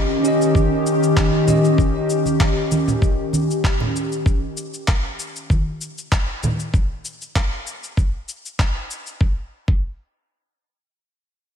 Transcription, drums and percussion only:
0.25 cabasa medium
0.42 cabasa soft
0.55 kick loud
0.55 high conga medium
0.55 cabasa soft
0.87 cabasa medium
1.03 cabasa soft
1.17 kick loud
1.17 clap medium
1.17 cabasa soft
1.48 high conga medium
1.48 low conga medium
1.48 cabasa medium
1.65 cabasa soft
1.78 kick loud
1.78 cabasa soft
2.10 cabasa medium
2.26 high conga medium
2.26 cabasa soft
2.40 kick loud
2.40 clap loud
2.40 cabasa soft
2.72 high conga medium
2.72 cabasa medium
2.88 low conga medium
2.88 cabasa soft
3.02 kick loud
3.02 cabasa soft
3.33 high conga medium
3.33 cabasa medium
3.51 cabasa soft
3.64 kick loud
3.64 clap medium
3.64 cabasa soft
3.80 low conga medium
3.96 cabasa medium
4.12 cabasa soft
4.26 kick loud
4.26 cabasa soft
4.57 cabasa medium
4.74 cabasa soft
4.88 kick loud
4.88 clap medium
4.88 cabasa soft
5.20 cabasa medium
5.36 cabasa soft
5.50 kick medium
5.50 high conga medium
5.50 cabasa soft
5.81 cabasa medium
5.98 cabasa soft
6.12 kick loud
6.12 clap medium
6.12 cabasa soft
6.43 high conga medium
6.43 low conga medium
6.43 cabasa medium
6.60 cabasa soft
6.74 kick loud
6.74 cabasa soft
7.05 cabasa medium
7.22 cabasa soft
7.35 kick loud
7.35 clap medium
7.35 cabasa soft
7.67 cabasa medium
7.84 cabasa soft
7.97 kick loud
7.97 cabasa soft
8.29 cabasa medium
8.45 cabasa soft
8.59 kick loud
8.59 clap medium
8.59 cabasa soft
8.91 cabasa medium
9.07 cabasa soft
9.21 kick loud
9.68 kick loud

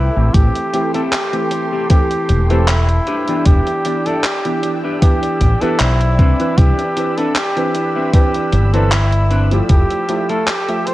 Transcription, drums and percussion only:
0.34 kick loud
0.34 closed hi-hat loud
0.55 closed hi-hat soft
0.74 closed hi-hat medium
0.94 closed hi-hat soft
1.12 clap loud
1.12 closed hi-hat loud
1.33 closed hi-hat soft
1.51 closed hi-hat medium
1.90 kick loud
1.90 closed hi-hat loud
2.11 closed hi-hat soft
2.29 closed hi-hat medium
2.50 closed hi-hat soft
2.68 clap loud
2.68 closed hi-hat loud
2.89 closed hi-hat soft
3.07 closed hi-hat soft
3.28 closed hi-hat soft
3.46 kick loud
3.46 closed hi-hat loud
3.67 closed hi-hat soft
3.85 closed hi-hat medium
4.06 closed hi-hat soft
4.24 clap loud
4.24 closed hi-hat medium
4.45 closed hi-hat soft
4.63 closed hi-hat medium
5.02 kick loud
5.02 closed hi-hat loud
5.23 closed hi-hat soft
5.41 kick medium
5.41 closed hi-hat medium
5.61 closed hi-hat soft
5.79 clap loud
5.79 closed hi-hat loud
6.01 closed hi-hat soft
6.19 kick loud
6.19 closed hi-hat soft
6.40 closed hi-hat soft
6.58 kick loud
6.58 closed hi-hat loud
6.79 closed hi-hat soft
6.97 closed hi-hat medium
7.18 closed hi-hat soft
7.36 clap loud
7.36 closed hi-hat medium
7.57 closed hi-hat soft
7.75 closed hi-hat medium
8.14 kick loud
8.14 closed hi-hat loud
8.34 closed hi-hat soft
8.53 closed hi-hat medium
8.74 closed hi-hat soft
8.92 clap loud
8.92 closed hi-hat medium
9.12 closed hi-hat soft
9.31 closed hi-hat soft
9.51 closed hi-hat soft
9.69 kick loud
9.69 closed hi-hat medium
9.90 closed hi-hat soft
10.09 closed hi-hat medium
10.29 closed hi-hat soft
10.47 clap loud
10.47 closed hi-hat medium
10.69 closed hi-hat soft
10.87 closed hi-hat medium

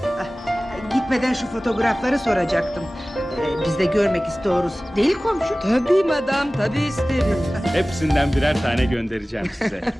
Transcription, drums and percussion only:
6.32 snare medium
6.54 high tom medium
6.65 high tom medium
6.76 mid tom medium
6.98 floor tom loud
7.10 floor tom loud
7.21 kick loud
7.21 open hi-hat loud
7.43 hi-hat pedal medium
7.43 open hi-hat medium
7.66 snare loud
7.66 hi-hat pedal medium
7.66 open hi-hat medium
7.88 hi-hat pedal medium
7.88 open hi-hat medium
8.10 kick loud
8.10 hi-hat pedal medium
8.10 open hi-hat loud
8.33 kick loud
8.33 hi-hat pedal medium
8.33 open hi-hat medium
8.55 snare loud
8.55 hi-hat pedal medium
8.55 open hi-hat loud
8.77 kick loud
8.77 hi-hat pedal medium
8.77 open hi-hat medium

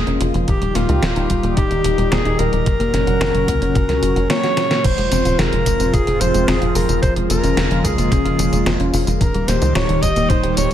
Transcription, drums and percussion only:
0.07 closed hi-hat soft
0.21 closed hi-hat medium
0.34 closed hi-hat soft
0.48 kick loud
0.48 closed hi-hat medium
0.62 closed hi-hat soft
0.75 snare soft
0.75 closed hi-hat medium
0.89 closed hi-hat soft
1.03 snare loud
1.03 closed hi-hat medium
1.16 closed hi-hat soft
1.30 kick medium
1.30 closed hi-hat medium
1.43 closed hi-hat soft
1.57 kick loud
1.57 closed hi-hat medium
1.71 closed hi-hat soft
1.84 closed hi-hat medium
1.98 closed hi-hat soft
2.12 snare loud
2.12 closed hi-hat medium
2.25 closed hi-hat soft
2.39 closed hi-hat medium
2.53 closed hi-hat soft
2.66 kick loud
2.66 closed hi-hat medium
2.80 closed hi-hat soft
2.94 snare soft
2.94 closed hi-hat medium
3.07 closed hi-hat soft
3.21 snare loud
3.21 closed hi-hat medium
3.35 closed hi-hat soft
3.48 kick medium
3.48 closed hi-hat medium
3.62 closed hi-hat soft
3.75 kick loud
3.75 closed hi-hat medium
3.89 snare soft
3.89 closed hi-hat soft
4.03 closed hi-hat medium
4.16 closed hi-hat soft
4.30 snare loud
4.30 closed hi-hat medium
4.44 snare medium
4.44 closed hi-hat soft
4.57 snare medium
4.57 closed hi-hat medium
4.71 snare medium
4.71 closed hi-hat soft
4.84 kick loud
4.84 closed hi-hat medium
4.84 tambourine soft
4.84 crash loud
4.98 closed hi-hat soft
5.12 snare soft
5.12 closed hi-hat medium
5.12 tambourine medium
5.25 closed hi-hat soft
5.25 tambourine soft
5.39 snare loud
5.39 closed hi-hat medium
5.39 tambourine soft
5.53 closed hi-hat soft
5.66 kick medium
5.66 closed hi-hat loud
5.66 tambourine medium
5.80 closed hi-hat soft
5.80 tambourine soft
5.94 kick loud
5.94 closed hi-hat medium
5.94 tambourine soft
6.07 closed hi-hat soft
6.21 closed hi-hat loud
6.21 tambourine medium
6.34 closed hi-hat soft
6.34 tambourine soft
6.48 snare loud
6.48 closed hi-hat medium
6.48 tambourine soft
6.62 closed hi-hat soft
6.75 open hi-hat medium
6.75 tambourine medium
6.89 closed hi-hat soft
6.89 tambourine soft
7.03 kick loud
7.03 closed hi-hat medium
7.03 tambourine soft
7.16 closed hi-hat soft
7.30 closed hi-hat loud
7.30 tambourine medium
7.44 closed hi-hat soft
7.44 tambourine soft
7.57 snare loud
7.57 closed hi-hat medium
7.57 tambourine soft
7.71 closed hi-hat soft
7.84 kick medium
7.84 closed hi-hat loud
7.84 tambourine medium
7.98 closed hi-hat soft
7.98 tambourine soft
8.12 kick loud
8.12 closed hi-hat medium
8.12 tambourine soft
8.26 closed hi-hat soft
8.39 closed hi-hat loud
8.39 tambourine medium
8.53 closed hi-hat soft
8.53 tambourine soft
8.66 snare loud
8.66 closed hi-hat medium
8.66 tambourine soft
8.80 closed hi-hat soft
8.94 open hi-hat medium
8.94 tambourine medium
9.07 closed hi-hat soft
9.07 tambourine soft
9.21 kick loud
9.21 closed hi-hat medium
9.21 tambourine soft
9.34 closed hi-hat soft
9.48 snare soft
9.48 closed hi-hat medium
9.48 tambourine medium
9.62 closed hi-hat soft
9.62 tambourine soft
9.75 snare loud
9.75 closed hi-hat medium
9.75 tambourine soft
9.89 closed hi-hat soft
10.03 kick medium
10.03 closed hi-hat loud
10.03 tambourine medium
10.16 closed hi-hat soft
10.16 tambourine soft
10.30 kick loud
10.30 closed hi-hat medium
10.30 tambourine soft
10.44 closed hi-hat soft
10.57 closed hi-hat medium
10.57 tambourine medium
10.71 closed hi-hat soft
10.71 tambourine soft

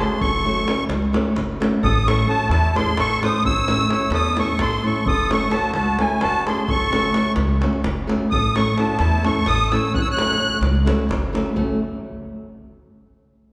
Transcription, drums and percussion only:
0.21 davul low medium
0.57 davul high soft
0.68 davul high medium
0.90 davul high medium
1.02 davul high soft
1.14 davul high medium
1.25 davul high soft
1.36 davul high medium
1.62 davul high medium
1.84 davul low loud
2.08 davul high medium
2.19 davul high soft
2.51 davul high medium
2.64 davul high soft
2.76 davul high medium
2.88 davul high soft
2.97 davul high medium
3.23 davul high medium
3.45 davul low medium
3.57 davul high soft
3.68 davul high medium
3.80 davul high soft
3.90 davul high medium
4.02 davul high soft
4.12 davul high medium
4.24 davul high soft
4.37 davul high medium
4.59 davul high medium
4.59 davul low medium
4.72 davul high soft
4.96 davul high soft
5.06 davul low loud
5.31 davul high medium
5.42 davul high soft
5.51 davul high medium
5.74 davul high medium
5.99 davul high medium
6.10 davul high soft
6.21 davul high medium
6.47 davul high medium
6.68 davul low medium
6.93 davul high medium
7.04 davul high soft
7.14 davul high medium
7.36 davul high medium
7.49 davul high soft
7.62 davul high medium
7.73 davul high soft
7.84 davul high medium
8.10 davul high medium
8.32 davul low medium
8.56 davul high medium
8.78 davul high medium
8.99 davul high medium
9.12 davul high soft
9.25 davul high medium
9.36 davul high soft
9.46 davul high medium
9.72 davul high medium
9.95 davul low loud
10.07 davul high soft
10.18 davul high medium
10.30 davul high soft
10.52 davul high soft
10.63 davul high medium
10.75 davul high soft
10.87 davul high medium
10.99 davul high soft
11.11 davul high medium
11.11 davul low medium
11.35 davul high medium
11.46 davul high soft
11.57 davul low medium

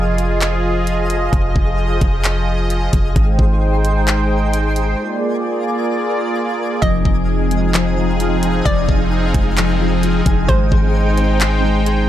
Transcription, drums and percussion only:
0.18 closed hi-hat medium
0.41 clap loud
0.41 closed hi-hat medium
0.87 closed hi-hat medium
1.10 closed hi-hat medium
1.33 kick loud
1.33 closed hi-hat medium
1.56 kick medium
2.01 kick loud
2.01 closed hi-hat medium
2.24 clap loud
2.24 closed hi-hat medium
2.70 closed hi-hat medium
2.93 kick medium
2.93 closed hi-hat medium
3.16 kick loud
3.16 closed hi-hat medium
3.39 kick medium
3.85 closed hi-hat medium
4.08 clap loud
4.08 closed hi-hat medium
4.53 closed hi-hat medium
4.76 closed hi-hat medium
6.82 kick loud
6.82 closed hi-hat medium
7.05 kick medium
7.51 closed hi-hat medium
7.74 clap loud
7.74 closed hi-hat medium
8.20 closed hi-hat medium
8.43 closed hi-hat medium
8.66 kick loud
8.66 closed hi-hat medium
8.89 kick medium
9.34 kick loud
9.34 closed hi-hat medium
9.57 clap loud
9.57 closed hi-hat medium
10.03 closed hi-hat medium
10.26 kick loud
10.26 closed hi-hat medium
10.49 kick loud
10.49 closed hi-hat medium
10.72 kick loud
11.18 closed hi-hat medium
11.41 clap loud
11.41 closed hi-hat medium
11.86 closed hi-hat medium

